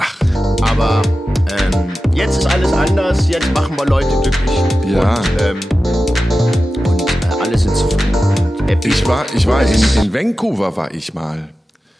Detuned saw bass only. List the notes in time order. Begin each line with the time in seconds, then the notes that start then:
0.21 G1
0.58 G1
0.90 G2
1.27 G1
1.58 G1
2.04 C2
2.41 C2
2.73 G1
3.10 C2
3.42 C2
3.87 F1
4.24 F1
4.56 F2
4.93 F1
5.25 F1
5.71 A#1
6.07 A#1
6.39 A#2
6.76 A#1
7.08 F1
7.54 G1
7.91 G1
8.22 G2
8.59 G1
8.91 G1
9.37 C2
9.74 C2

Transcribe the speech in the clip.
Ach. Aber ähm, jetzt ist alles anders, jetzt machen wir Leute glücklich. Ja. Und, ähm, und äh, alle sind zufrieden und happy. Ich war, ich war in, in Vancouver, war ich mal.